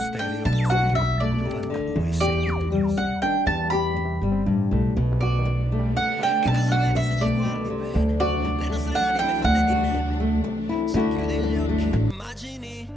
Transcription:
Already playing: A3 F#4 F#5
0.19 D4 G5
0.45 B1 B2 A5
0.70 F#4 F#5
0.95 E5, muted nylon-string guitar stroke
1.20 A3 D5
1.45 C3
1.70 D3
1.96 E2
2.20 G4 D5
2.46 muted nylon-string guitar stroke
2.72 G3
2.97 F#5, muted nylon-string guitar stroke
3.22 D4 G5
3.46 E2 A5
3.70 G4 B5
3.97 muted nylon-string guitar stroke
4.21 G1 G3
4.46 A1 G2
4.71 B1 A2
4.94 B1 B2 D3 A3 B3
5.21 F#4 D5
5.45 muted nylon-string guitar stroke
5.72 A3
5.97 F#5, muted nylon-string guitar stroke
6.22 D4 G5
6.45 B1 B2 A5
6.72 F#4 F#5
6.95 E5, muted nylon-string guitar stroke
7.21 A3 D5
7.45 B2
7.70 C3
7.94 D2 E3 F#3 D4
8.20 F#4 D5
8.45 muted nylon-string guitar stroke
8.70 A3
8.95 F#5, muted nylon-string guitar stroke
9.19 E4 G5
9.44 D2 F#5
9.70 F#4
9.94 muted nylon-string guitar stroke
10.20 A3
10.44 muted nylon-string guitar stroke
10.69 E4
10.94 D2 D3 E3 F#3 A3 D4 E4 F#4
11.19 E4
11.43 muted nylon-string guitar stroke
11.69 A3
11.93 A1, muted nylon-string guitar stroke

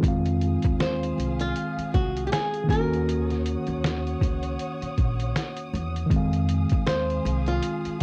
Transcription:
Already playing: D#3 F4
0.01 F2 G#3 C4 G#4 F5 D#6, kick, closed hi-hat
0.08 F5
0.26 closed hi-hat
0.41 closed hi-hat
0.62 D#2, kick, closed hi-hat
0.80 C5, finger snap, snare, closed hi-hat
1.03 closed hi-hat
1.18 C2, closed hi-hat
1.39 F4, closed hi-hat
1.56 closed hi-hat
1.78 muted upright bass stroke, closed hi-hat
1.94 C2 F#4, kick, closed hi-hat
2.17 closed hi-hat
2.27 G4
2.32 G#4, finger snap, snare, closed hi-hat
2.54 closed hi-hat
2.64 D#3 A#3
2.68 D#2 C#4 A#4 C#5 F#5, kick, closed hi-hat
2.74 F4
2.81 F#4
2.94 closed hi-hat
3.09 closed hi-hat
3.30 snare, closed hi-hat
3.46 closed hi-hat
3.67 D#2, closed hi-hat
3.84 finger snap, snare, closed hi-hat
4.07 closed hi-hat
4.21 C#2, kick, closed hi-hat
4.43 closed hi-hat
4.59 closed hi-hat
4.82 muted upright bass stroke, closed hi-hat
4.98 A#1, kick, closed hi-hat
5.20 closed hi-hat
5.36 finger snap, snare, closed hi-hat
5.57 closed hi-hat
5.74 E2, closed hi-hat
5.96 closed hi-hat
6.06 D#3 G#3 G#4 F5
6.10 F2 C4, kick, closed hi-hat
6.16 F5
6.33 closed hi-hat
6.49 closed hi-hat
6.69 D#2, kick, closed hi-hat
6.86 C5, finger snap, snare, closed hi-hat
7.10 closed hi-hat
7.25 C2, closed hi-hat
7.46 F4, closed hi-hat
7.62 closed hi-hat
7.85 muted upright bass stroke, closed hi-hat

